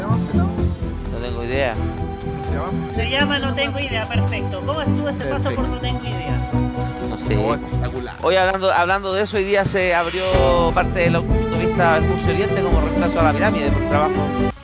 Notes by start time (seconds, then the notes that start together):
Already playing: D3 A3 F4 A4 A5
0.10 F1 F2 F3 C4, taiko mid
0.33 F1 F2 C3 F3, taiko high
0.58 F1 F2 F4, taiko low
0.80 E1 E2 E3 B3 E4 G4 G5, taiko, impact
1.04 E1 E2 G3 B3
1.29 E2
1.52 E1 E2 B3 E4, taiko
1.76 E1 E2 E3 B3 E4
2.00 E1 E2 B3 E4
2.24 E1 E2 E3 G3 B3
2.48 E1 E2 E3 B3 E4
2.71 E1 E2 E3 B3
2.95 E1 E2 G3 B3 E4
3.19 G1 G2 G3 B3 D4 B4
3.42 G1 G2 B3
3.68 G2
3.90 G1 G2 B3 G4
4.14 G1 G2 G3 B3 D4
4.38 G1 G2 B3 G4
4.62 G1 G2 G3 B3 D4
4.86 G1 G2 G3 B3 D4
5.10 G1 G2 G3 B3 D4
5.34 G1 G2 G3 B3 G4
5.57 B1 B2 B3 D#4 F#5, taiko
5.81 B1 B2 B3 D#4
6.06 B2
6.29 B1 B2 B3 B4
6.53 B1 B2 B3 D#4
6.76 B1 B2 B3 B4
7.00 B1 B2 F#3 B3 F#4
7.23 B1 B2 B3 D#4
7.48 B1 B2 B3 F#4
7.71 B1 B2 F#3 B3 B4
7.96 reverse cymbal
10.33 E1 E2 E3 B3 G4 E5 G5, taiko, impact
10.57 E1 E3 B3 E5 G5
10.81 E1 E2 A3 B3 E5 G5
11.04 E1 E3 B3 E5 G5
11.28 E1 E2 E3 B3 A4 E5 G5, taiko
11.52 E1 E3 B3 E5 G5, taiko low-mid
11.76 E1 E3 B3 G4 E5 G5
12.01 E1 E2 E3 B3 E5 G5
12.24 E1 E3 G3 B3 E5 G5, taiko low-mid
12.48 E1 E3 B3 E5 G5
12.72 G1 G2 G3 B3 D4 D5 G5, taiko
12.95 G1 G3 B3 D4 D5 G5
13.19 G1 G2 A3 B3 D5 G5
13.43 G1 G3 B3 D4 D5 G5
13.66 G1 G2 G3 B3 E4 D5 G5, taiko
13.90 G1 G3 B3 D4 D5 G5, taiko low-mid
14.03 F#4
14.15 G1 G3 B3 D4 G4 D5 G5
14.38 G1 G2 G3 B3 D5 G5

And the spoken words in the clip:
llaman, pelado? No tengo idea. No se llaman. Se llama No Tengo Idea, perfecto. ¿Cómo estuvo ese paso Perfecto. por No Tengo Idea? No sé. Espectacular. Hoy hablando, hablando de eso, hoy día se abrió parte de la autopista Vespucio Oriente como reemplazo a la pirámide por trabajo.